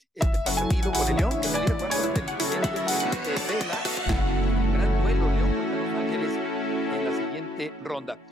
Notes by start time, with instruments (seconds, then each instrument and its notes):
0.21 analog synth bass F#1, synth pluck E4, ambient pad E4, grand piano E5, kick, closed hi-hat, riser
0.34 closed hi-hat
0.46 analog synth bass F#1, supersaw synth F#3 C#4 E4 F#4 A4, synth pluck F#5, open hi-hat
0.57 synth pluck E4, grand piano G#5, closed hi-hat
0.70 analog synth bass A1, kick, closed hi-hat
0.83 synth pluck F#5, closed hi-hat
0.93 analog synth bass A1, supersaw synth C#4 E4 F#4 G#4, synth pluck E4, grand piano F#5, open hi-hat
1.07 supersaw synth E3 D4 E4 G#4 C#5, closed hi-hat
1.17 analog synth bass E1, grand piano E5, synth pluck G#5, kick, closed hi-hat
1.31 synth pluck E4, closed hi-hat
1.43 analog synth bass E1, supersaw synth E3 D4 E4 G#4 B4, open hi-hat
1.54 grand piano D5, synth pluck G#5, closed hi-hat
1.67 analog synth bass E1, synth pluck E4, kick, closed hi-hat
1.79 closed hi-hat
1.90 analog synth bass E1, supersaw synth D4 E4 G#4 B4, grand piano C#5, synth pluck G#5, open hi-hat
2.04 synth pluck E4, closed hi-hat
2.16 analog synth bass F#1, ambient pad F#4, kick, closed hi-hat
2.28 synth pluck F#5, closed hi-hat
2.40 analog synth bass F#1, supersaw synth F#3 C#4 E4 F#4 A4, synth pluck E4, open hi-hat
2.52 closed hi-hat
2.62 analog synth bass F#1, grand piano E5, synth pluck F#5, kick, closed hi-hat
2.76 synth pluck E4, closed hi-hat
2.87 analog synth bass F#1, supersaw synth C#4 E4 F#4 G#4, grand piano F#5, open hi-hat
3.00 supersaw synth B2 B3 D4 F#4 B4, synth pluck F#5, closed hi-hat
3.12 analog synth bass B1, synth pluck F#4, kick, closed hi-hat
3.25 closed hi-hat
3.37 analog synth bass B1, supersaw synth B2 B3 D4 F#4 A4, synth pluck A5, kick, open hi-hat
3.49 synth pluck F#4, closed hi-hat
3.61 analog synth bass F#1, kick, closed hi-hat
3.73 synth pluck A5, kick, closed hi-hat
3.85 analog synth bass B1, supersaw synth B3 D4 F#4 A4, synth pluck F#4, kick, open hi-hat
3.97 kick, closed hi-hat
4.09 analog synth bass F#1, ambient pad E3 A3 C#4 F#4, supersaw synth C#4 E4 F#4 A4, synth pluck E4, grand piano F#5, kick, snare